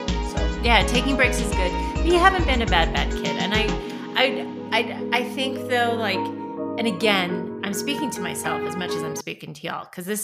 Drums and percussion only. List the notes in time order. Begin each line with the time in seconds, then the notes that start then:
0.08 kick, snare, shaker
0.23 shaker
0.37 kick, closed hi-hat, shaker
0.51 shaker
0.66 kick
0.81 shaker
0.95 cross-stick, snare, closed hi-hat, shaker
1.09 shaker
1.38 snare, shaker
1.52 kick, closed hi-hat, shaker
1.67 shaker
1.82 shaker
1.96 kick, shaker
2.10 cross-stick, closed hi-hat, shaker
2.25 shaker
2.39 kick, shaker
2.53 shaker
2.67 kick, closed hi-hat, shaker
2.82 shaker
2.96 kick, snare, shaker
3.11 shaker
3.25 snare, closed hi-hat, shaker
3.40 snare, shaker
3.54 snare, shaker
3.68 snare, high timbale, shaker